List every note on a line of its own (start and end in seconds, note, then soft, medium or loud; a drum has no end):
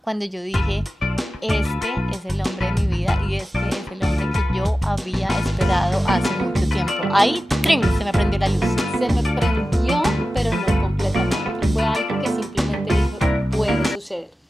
0.54 0.82 G1 loud
0.54 0.72 F4 medium
0.54 0.70 A4 medium
0.54 0.69 B4 loud
0.54 kick medium
0.54 closed hi-hat medium
0.70 muted clean electric guitar stroke soft
0.86 muted clean electric guitar stroke soft
0.86 closed hi-hat medium
1.01 1.16 B1 medium
1.01 1.16 F4 medium
1.01 1.16 A4 medium
1.01 1.16 D5 medium
1.17 muted clean electric guitar stroke soft
1.17 snare loud
1.17 closed hi-hat medium
1.34 muted clean electric guitar stroke soft
1.34 muted fingered electric bass stroke soft
1.49 1.77 D2 medium
1.49 1.64 F4 medium
1.49 1.64 A4 medium
1.49 1.64 D5 medium
1.49 kick medium
1.49 closed hi-hat medium
1.65 1.80 F4 soft
1.65 1.80 A4 medium
1.65 1.79 B4 medium
1.65 closed hi-hat soft
1.81 2.10 F4 medium
1.81 2.11 A4 loud
1.81 2.11 B4 loud
1.81 muted fingered electric bass stroke soft
1.81 closed hi-hat medium
1.97 2.11 B1 medium
2.13 muted clean electric guitar stroke soft
2.13 closed hi-hat medium
2.29 2.43 G1 medium
2.29 muted clean electric guitar stroke soft
2.29 closed hi-hat medium
2.44 muted clean electric guitar stroke soft
2.44 snare loud
2.44 closed hi-hat medium
2.60 2.77 A#1 medium
2.60 2.76 F4 medium
2.60 2.76 A4 medium
2.60 2.77 B4 medium
2.77 2.91 A1 medium
2.77 muted clean electric guitar stroke soft
2.77 kick medium
2.77 closed hi-hat medium
2.92 3.06 G#1 medium
2.92 muted clean electric guitar stroke medium
3.08 3.36 G1 loud
3.08 3.26 F4 medium
3.08 3.24 A4 medium
3.08 3.23 B4 medium
3.08 kick medium
3.08 closed hi-hat medium
3.24 muted clean electric guitar stroke soft
3.39 muted clean electric guitar stroke soft
3.39 open hi-hat medium
3.54 3.69 B1 medium
3.54 3.70 F4 medium
3.54 3.70 A4 medium
3.54 3.69 D5 medium
3.71 muted clean electric guitar stroke soft
3.71 snare loud
3.71 closed hi-hat medium
3.87 muted fingered electric bass stroke soft
3.87 muted clean electric guitar stroke soft
4.02 4.30 D2 medium
4.02 4.17 F4 medium
4.02 4.17 A4 medium
4.02 4.18 D5 medium
4.02 kick medium
4.02 open hi-hat medium
4.18 4.33 F4 soft
4.18 4.33 A4 medium
4.18 4.33 B4 medium
4.18 closed hi-hat soft
4.34 4.63 F4 medium
4.34 4.64 A4 loud
4.34 4.64 B4 loud
4.34 muted fingered electric bass stroke soft
4.34 kick medium
4.34 closed hi-hat medium
4.50 4.64 B1 medium
4.65 muted clean electric guitar stroke soft
4.65 kick medium
4.65 closed hi-hat medium
4.81 4.96 G1 medium
4.81 muted clean electric guitar stroke soft
4.81 closed hi-hat medium
4.97 snare medium
4.97 closed hi-hat medium
5.13 5.27 A#1 medium
5.13 muted clean electric guitar stroke soft
5.13 snare medium
5.29 5.43 A1 medium
5.29 5.48 F4 medium
5.29 5.45 A4 medium
5.29 5.44 B4 medium
5.29 snare medium
5.29 open hi-hat medium
5.45 5.59 G#1 medium
5.45 muted clean electric guitar stroke soft
5.45 snare medium
5.60 6.03 G1 loud
5.60 5.70 G3 medium
5.60 5.73 A3 medium
5.60 5.73 B3 medium
5.60 5.79 F4 medium
5.60 5.73 F4 medium
5.60 5.76 A4 loud
5.60 5.75 B4 medium
5.60 kick loud
5.60 closed hi-hat medium
5.60 crash medium
5.77 muted clean electric guitar stroke soft
5.92 6.05 G2 medium
5.92 6.05 D3 medium
5.92 muted clean electric guitar stroke soft
5.92 open hi-hat medium
6.08 6.23 B1 loud
6.08 6.21 A3 medium
6.08 6.18 A#3 medium
6.08 6.21 B3 medium
6.08 6.21 F4 medium
6.08 6.22 F4 medium
6.08 6.23 A4 medium
6.08 6.23 D5 medium
6.24 6.36 G2 medium
6.24 6.36 D3 medium
6.24 6.42 F4 medium
6.24 6.43 A4 medium
6.24 6.43 B4 loud
6.24 muted clean electric guitar stroke soft
6.24 snare loud
6.24 clap medium
6.24 closed hi-hat medium
6.40 6.52 A3 medium
6.40 6.49 B3 medium
6.40 6.52 B3 medium
6.40 6.52 F4 medium
6.40 muted fingered electric bass stroke soft
6.55 6.83 D2 medium
6.55 6.65 G3 medium
6.55 6.62 B3 soft
6.55 6.62 F4 soft
6.55 muted clean electric guitar stroke medium
6.55 kick medium
6.55 open hi-hat medium
6.71 6.86 F4 medium
6.71 6.86 A4 soft
6.71 6.86 B4 medium
6.71 closed hi-hat soft
6.87 6.94 B3 soft
6.87 7.17 F4 loud
6.87 6.94 F4 soft
6.87 7.17 A4 loud
6.87 7.17 D5 loud
6.87 muted clean electric guitar stroke soft
6.87 closed hi-hat medium
7.03 7.15 G2 medium
7.03 7.15 D3 medium
7.03 7.12 G3 medium
7.19 7.31 A3 medium
7.19 7.28 B3 medium
7.19 7.31 B3 medium
7.19 7.31 F4 medium
7.19 muted clean electric guitar stroke soft
7.19 closed hi-hat medium
7.35 muted clean electric guitar stroke soft
7.35 closed hi-hat medium
7.51 7.65 D2 medium
7.51 7.57 B3 soft
7.51 7.57 F4 soft
7.51 muted clean electric guitar stroke soft
7.51 snare loud
7.51 clap medium
7.51 closed hi-hat medium
7.66 7.79 G2 medium
7.66 7.79 D3 medium
7.66 7.76 G3 medium
7.66 muted clean electric guitar stroke medium
7.82 7.97 G#1 medium
7.82 7.92 F3 medium
7.82 7.95 A3 medium
7.82 7.95 B3 medium
7.82 8.01 F4 medium
7.82 7.95 F4 medium
7.82 7.98 A4 medium
7.82 7.97 B4 medium
7.82 kick loud
7.82 open hi-hat medium
7.98 muted clean electric guitar stroke soft
8.14 8.56 G1 loud
8.14 8.24 G3 medium
8.14 8.26 A3 medium
8.14 8.26 B3 medium
8.14 8.32 F4 medium
8.14 8.27 F4 loud
8.14 8.30 A4 medium
8.14 8.29 B4 medium
8.14 kick loud
8.14 closed hi-hat medium
8.30 muted clean electric guitar stroke medium
8.46 8.58 G2 medium
8.46 8.58 D3 medium
8.46 muted clean electric guitar stroke soft
8.46 open hi-hat medium
8.61 8.76 B1 loud
8.61 8.74 A3 medium
8.61 8.71 A#3 medium
8.61 8.74 B3 medium
8.61 8.74 F4 medium
8.61 8.76 F4 soft
8.61 8.77 A4 medium
8.61 8.76 B4 medium
8.77 8.90 G2 medium
8.77 8.90 D3 medium
8.77 8.96 F4 medium
8.77 8.96 A4 medium
8.77 8.96 B4 medium
8.77 muted clean electric guitar stroke soft
8.77 snare loud
8.77 clap medium
8.77 closed hi-hat loud
8.93 9.05 A3 medium
8.93 9.06 B3 medium
8.93 9.03 B3 medium
8.93 9.06 F4 medium
8.93 muted fingered electric bass stroke soft
9.09 9.37 D2 medium
9.09 9.19 G3 medium
9.09 9.16 B3 soft
9.09 9.16 F4 soft
9.09 muted clean electric guitar stroke soft
9.09 kick loud
9.09 open hi-hat medium
9.25 9.40 F4 soft
9.25 9.40 A4 medium
9.25 9.40 D5 medium
9.25 closed hi-hat medium
9.41 9.51 F3 medium
9.41 9.47 B3 soft
9.41 9.59 F4 medium
9.41 9.48 F4 soft
9.41 9.60 A4 loud
9.41 9.60 B4 loud
9.41 kick medium
9.41 closed hi-hat medium
9.56 9.69 G2 medium
9.56 9.69 D3 medium
9.56 muted clean electric guitar stroke soft
9.72 9.85 A3 medium
9.72 9.85 B3 medium
9.72 9.85 F4 medium
9.72 muted clean electric guitar stroke soft
9.72 kick loud
9.72 closed hi-hat medium
9.89 9.98 F3 medium
9.89 10.03 F4 medium
9.89 10.03 A4 medium
9.89 10.03 D5 medium
9.89 closed hi-hat medium
10.04 10.19 D2 loud
10.04 10.16 G2 medium
10.04 10.16 D3 medium
10.04 10.14 G3 medium
10.04 10.23 F4 medium
10.04 10.23 A4 medium
10.04 10.23 B4 medium
10.04 snare loud
10.04 clap medium
10.04 closed hi-hat medium
10.19 10.32 A3 medium
10.19 10.32 B3 medium
10.19 10.32 F4 medium
10.36 10.50 G#1 medium
10.36 10.42 B3 soft
10.36 10.42 F4 soft
10.36 muted clean electric guitar stroke soft
10.36 open hi-hat medium
10.52 10.61 F3 medium
10.52 10.67 F4 medium
10.52 10.67 A4 medium
10.52 10.66 B4 medium
10.67 11.10 G1 loud
10.67 10.77 G3 medium
10.67 10.79 A3 loud
10.67 10.80 B3 medium
10.67 10.80 F4 loud
10.67 10.86 F4 medium
10.67 10.84 A4 loud
10.67 10.83 B4 medium
10.67 kick loud
10.67 closed hi-hat medium
10.84 muted clean electric guitar stroke soft
10.99 11.11 G2 medium
10.99 11.11 D3 medium
10.99 muted clean electric guitar stroke soft
10.99 open hi-hat medium
11.15 11.30 B1 medium
11.15 11.27 A3 medium
11.15 11.24 A#3 medium
11.15 11.27 B3 medium
11.15 11.28 F4 medium
11.15 11.30 F4 medium
11.15 11.30 A4 medium
11.15 11.30 D5 medium
11.31 11.43 G2 medium
11.31 11.43 D3 medium
11.31 11.49 F4 medium
11.31 11.50 A4 medium
11.31 11.50 B4 medium
11.31 muted clean electric guitar stroke soft
11.31 snare loud
11.31 clap medium
11.31 closed hi-hat loud
11.46 11.59 A3 medium
11.46 11.56 B3 medium
11.46 11.59 B3 medium
11.46 11.59 F4 medium
11.46 muted fingered electric bass stroke soft
11.62 11.90 D2 medium
11.62 11.72 G3 medium
11.62 11.69 B3 soft
11.62 11.69 F4 soft
11.62 muted clean electric guitar stroke soft
11.62 kick loud
11.62 open hi-hat medium
11.78 11.93 F4 soft
11.78 11.93 A4 medium
11.78 11.93 B4 medium
11.78 closed hi-hat soft
11.94 12.01 B3 soft
11.94 12.24 F4 medium
11.94 12.01 F4 soft
11.94 12.24 A4 medium
11.94 12.24 D5 loud
11.94 muted clean electric guitar stroke soft
11.94 closed hi-hat medium
12.10 12.22 G2 medium
12.10 12.22 D3 medium
12.10 12.19 G3 medium
12.25 12.38 A3 medium
12.25 12.35 B3 medium
12.25 12.38 B3 medium
12.25 12.38 F4 medium
12.25 muted clean electric guitar stroke soft
12.25 closed hi-hat medium
12.42 muted clean electric guitar stroke soft
12.42 closed hi-hat medium
12.57 12.72 D2 medium
12.57 12.64 B3 soft
12.57 12.64 F4 soft
12.57 muted clean electric guitar stroke soft
12.57 snare loud
12.57 clap medium
12.57 closed hi-hat medium
12.74 12.86 G2 medium
12.74 12.86 D3 medium
12.74 12.83 G3 medium
12.74 muted clean electric guitar stroke medium
12.89 13.04 C#2 medium
12.89 12.99 F3 medium
12.89 13.01 A3 medium
12.89 13.02 B3 medium
12.89 13.08 F4 medium
12.89 13.02 F4 medium
12.89 13.05 A4 medium
12.89 13.04 B4 medium
12.89 kick loud
12.89 open hi-hat medium
13.05 muted clean electric guitar stroke medium
13.21 13.63 C2 loud
13.21 13.33 A#3 medium
13.21 13.30 C4 medium
13.21 13.39 D4 medium
13.21 13.33 D4 medium
13.21 13.36 E4 medium
13.21 13.34 E4 loud
13.21 13.35 A#4 loud
13.21 kick loud
13.21 closed hi-hat medium
13.37 muted clean electric guitar stroke soft
13.52 13.65 C3 medium
13.52 13.65 G3 medium
13.52 muted clean electric guitar stroke soft
13.52 open hi-hat medium
13.68 13.83 D2 loud
13.68 13.78 A#3 medium
13.68 13.81 A#3 medium
13.68 13.81 D4 medium
13.68 13.83 D4 medium
13.68 13.83 E4 medium
13.68 13.81 E4 medium
13.68 13.83 A#4 medium
13.84 13.95 C3 medium
13.84 13.95 G3 medium
13.84 13.95 D4 medium
13.84 13.95 E4 loud
13.84 13.95 A#4 medium
13.84 muted clean electric guitar stroke soft
13.84 snare loud
13.84 clap medium
13.84 closed hi-hat loud